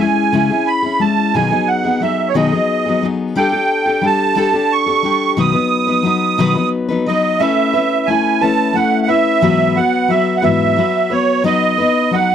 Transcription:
0.00 G#3 C#4 E4 G#4 G#5
0.32 C#3 G#3 C#4 E4 G#4
0.50 C#4 E4 G#4
0.67 B5
0.82 C#4 E4 G#4
1.00 G#3 C#4 E4 A5
1.34 B2 D#3 F#3 B3 D#4 G#4 G#5
1.51 F#3 B3 D#4 G#4
1.68 F#5
1.84 F#3 B3 D#4 G#4
2.00 F#3 B3 D#4 G#4 E5
2.28 C#5
2.34 B2 D#3 F#3 B3 D#4 G#4 D#5
2.52 F#3 B3 D#4 G#4
2.86 F#3 B3 D#4 G#4
3.02 F#3 B3 D#4 G#4
3.36 G3 D4 G4 A4 G5
3.52 D4 G4 A4
3.86 D4 G4 A4
4.01 G3 D4 G4 A4
4.06 A5
4.35 G3 D4 G4 A4
4.52 D4 G4 A4
4.72 C#6
4.86 D4 G4 A4
5.03 G3 D4 G4 A4
5.37 B2 D#3 F#3 B3 D#4 B4 D#6
5.52 F#3 B3 D#4 B4
5.87 B3 D#4 B4
5.91 F#3
6.03 F#3 B3 D#4 B4
6.38 B2 D#3 F#3 B3 D#4 B4
6.55 F#3 B3 D#4 B4
6.89 F#3 B3 D#4 B4
7.06 F#3 B3 D#4 B4 D#5
7.39 A3 C#4 E4 B4 E5
7.74 C#4 E4 B4
8.06 A3 C#4 E4 G#5
8.11 B4
8.41 A3 C#4 E4 B4 A5
8.74 A3 C#4 E4 B4 F#5
9.03 F#5
9.08 C#4 E4 B4 E5
9.41 G#2 E3 F#3 B3 F#4 B4
9.75 F#3 B3 F#4 B4 F#5
10.08 F#3 B3 F#4 B4 E5
10.37 F#5
10.42 G#2 E3 F#3 B3 F#4 B4 E5
10.76 F#3 B3 F#4 B4
11.10 F#3 B3 F#4 B4 C#5
11.43 F#3 B3 D#4 B4 D#5
11.78 B3 D#4 B4
12.11 F#3 B3 D#4 B4 F#5

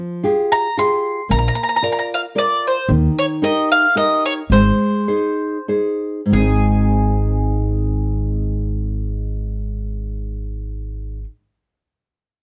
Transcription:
Already playing: F3
0.23 F4 G4 G#4
0.52 A#5
0.77 F4 G4 G#4 C6
1.29 A#1 A#3 A#5
1.39 A#5
1.48 A#5
1.55 A#5
1.63 A#5
1.69 A#5
1.76 A#5
1.82 F4 A#4 D5 A#5
1.92 A#5
1.99 A#5
2.14 F5
2.35 F4 A#4 D5
2.67 C5
2.88 D#2 D#3
3.19 C#5
3.42 D#4 G4 A#4 D#5
3.72 F5
3.95 D#4 G4 A#4 D#5
4.26 C#5
4.50 G#1 G#3 C5
5.08 D#4 G#4 C5
5.68 D#4 G#4 C5
6.26 G#2
6.30 G#1 D#3 G#3 G#4
6.36 C4 D#4

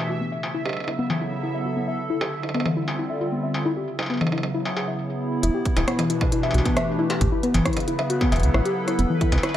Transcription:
Already playing: B2 E3 D4 G4 E5
0.10 C#3 F#4
0.21 B3
0.32 E5
0.43 struck metal
0.54 E4
0.61 F#3 B3
0.65 G4, struck metal
0.69 struck metal
0.73 E4, struck metal
0.77 struck metal
0.80 struck metal
0.84 E4, struck metal
0.88 A4, struck metal
0.99 B3
1.10 E3, struck metal
1.21 E4
1.43 E4
1.54 E5
1.66 F#4
1.77 B3
1.88 D3 E5
2.10 E4
2.21 G4, struck metal
2.40 G3 C4 E4, struck metal
2.49 struck metal
2.54 B3, struck metal
2.60 struck metal
2.65 E3 F4, struck metal
2.77 E4
2.88 struck metal
2.99 E4
3.10 E5
3.21 F4
3.32 B3
3.43 E5
3.54 struck metal
3.65 C#3 E4
3.77 G4
3.83 F#3
3.95 B3
3.99 E4, struck metal
4.03 struck metal
4.06 B3, struck metal
4.10 struck metal
4.14 struck metal
4.17 struck metal
4.21 E3, struck metal
4.27 struck metal
4.32 E4, struck metal
4.38 struck metal
4.43 E4 G#4, struck metal
4.54 E4
4.65 E5, struck metal
4.77 G#4, struck metal
4.88 E5
5.43 E1 B2 E4 B4, closed hi-hat
5.52 E3 G4
5.65 kick, closed hi-hat
5.77 D1 E4, closed hi-hat, struck metal
5.83 D4
5.88 B3, cross-stick, closed hi-hat
5.99 E3, closed hi-hat, struck metal
6.10 E4, closed hi-hat
6.21 A3 G4, kick, struck metal
6.32 E4, closed hi-hat
6.43 E5, struck metal
6.51 B1 F#4, closed hi-hat, struck metal
6.58 struck metal
6.65 B3, kick, closed hi-hat, struck metal
6.77 E5, cross-stick, closed hi-hat
6.99 E4
7.10 G4, closed hi-hat, struck metal
7.21 A1 C#3, kick, closed hi-hat
7.32 E4
7.43 B3, closed hi-hat
7.54 G1 E3, closed hi-hat, struck metal
7.59 B3
7.65 F#3 E4, kick, cross-stick, closed hi-hat
7.73 closed hi-hat
7.77 closed hi-hat, struck metal
7.80 closed hi-hat
7.88 E4, closed hi-hat
7.99 E4 A4 E5, struck metal
8.10 F#4, closed hi-hat
8.21 B3, kick, struck metal
8.32 E1 E5, closed hi-hat, struck metal
8.36 closed hi-hat
8.40 closed hi-hat
8.43 C#2, closed hi-hat
8.54 A1 E4, cross-stick
8.66 G4, closed hi-hat
8.88 E4, cross-stick, closed hi-hat
8.99 F1 D3 B3, closed hi-hat
9.06 G3
9.10 E3
9.21 E4, kick, closed hi-hat
9.32 C2, closed hi-hat, struck metal
9.38 struck metal
9.43 E4, cross-stick, closed hi-hat, struck metal
9.49 F4, struck metal

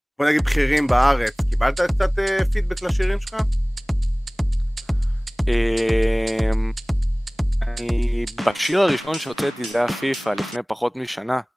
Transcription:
0.39 kick, shaker
0.52 shaker
0.77 shaker
0.89 kick, shaker
1.02 shaker
1.27 shaker
1.39 kick, shaker
1.52 shaker
1.77 shaker
1.89 kick, shaker
2.02 shaker
2.27 shaker
2.39 kick, shaker
2.52 shaker
2.77 shaker
2.89 kick, shaker
3.02 shaker
3.27 shaker
3.39 kick, shaker
3.52 shaker
3.77 shaker
3.89 kick, shaker
4.02 shaker
4.27 shaker
4.39 kick, shaker
4.52 shaker
4.77 shaker
4.89 kick, shaker
5.02 shaker
5.27 shaker
5.39 kick, shaker
5.52 shaker
5.77 shaker
5.89 kick, shaker
6.02 shaker
6.27 shaker
6.39 kick, shaker
6.52 shaker
6.77 shaker
6.89 kick, shaker
7.02 shaker
7.27 shaker
7.39 kick, shaker
7.52 shaker
7.77 shaker
7.89 kick, shaker
8.02 shaker
8.27 shaker
8.39 kick, snare
8.64 open hi-hat
8.89 kick, snare
9.14 open hi-hat
9.39 kick, snare
9.64 open hi-hat
9.89 kick, snare
10.14 open hi-hat
10.39 kick, snare
10.52 open hi-hat

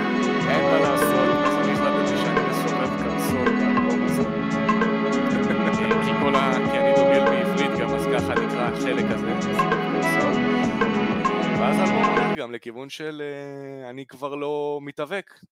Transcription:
Already playing: E3 B3 E4 F#4 G#4 C#5
0.10 F#3
0.23 shaker
0.40 F#1 E3, shaker
0.53 F#1 C#4, shaker
0.71 C#4
0.84 F#1 D4, kick, shaker
1.02 G#3, cross-stick, shaker
1.15 shaker
1.32 E1 C#4, kick
1.45 low woodblock, shaker
1.63 G#3, shaker
1.76 D4, kick, shaker
1.93 F#3
2.06 F#1, shaker
2.24 E3, shaker
2.37 cross-stick, shaker
2.55 C#4
2.68 shaker
2.85 F#1 G#3, kick, shaker
2.98 C#2, shaker
3.16 C#4
3.29 F#2 B3, kick, shaker
3.46 G#3, cross-stick, shaker
3.59 shaker
3.77 F#3, kick, low woodblock
3.90 shaker
4.08 F#1 E3, shaker
4.21 F#3 A3 C#4, kick, shaker
4.38 C#4
4.51 F#1, shaker
4.69 A3, low woodblock, shaker
4.81 cross-stick, shaker
5.12 B3 C#4, shaker
5.30 F#1 G#3, shaker
5.43 F#1 A3, shaker
5.61 F#3
5.74 F#1, kick, shaker
5.91 E3, cross-stick, shaker
6.04 shaker
6.22 E1 C#4, kick
6.34 low woodblock, shaker
6.53 A3, shaker
6.66 C#4, kick, shaker
6.96 F#1 C#4, shaker
7.14 G#3, shaker
7.26 cross-stick, shaker
7.45 F#3
7.57 shaker
7.75 F#1 E3, kick, shaker
7.88 C#2, shaker
8.06 C#4
8.19 F#2, kick, shaker
8.36 A3, cross-stick, shaker
8.49 shaker
8.67 kick
8.80 C#4, shaker
8.98 F#1 G#3, shaker
9.11 E3 B3 F#4, kick, shaker
9.28 F#3
9.41 F#1, shaker
9.59 E3, low woodblock, shaker
9.72 cross-stick, shaker
9.90 C#4
10.02 E4, shaker
10.20 F#1 G#3 D4, shaker
10.33 F#1 B3, shaker
10.64 F#1 A3 C#4, kick, shaker
10.81 G#3, cross-stick, shaker
10.94 shaker
11.12 E1 F#3, kick
11.25 G#3, low woodblock, shaker
11.42 E3, shaker
11.55 kick, shaker
11.73 C#4
11.86 F#1, shaker
12.03 G#3, low woodblock, shaker
12.17 cross-stick, shaker

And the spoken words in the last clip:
זה לא אין. מה לעשות, אז אני החלטתי שאני מסובב קרסול באלבום הזה. כי, כל ה... כי אני דוגל בעברית גם, אז ככה נקרא החלק הזה, סיבוב קרסול. אה, ואז האלבום הולך גם לכיוון של אה, אני כבר לא מתאבק,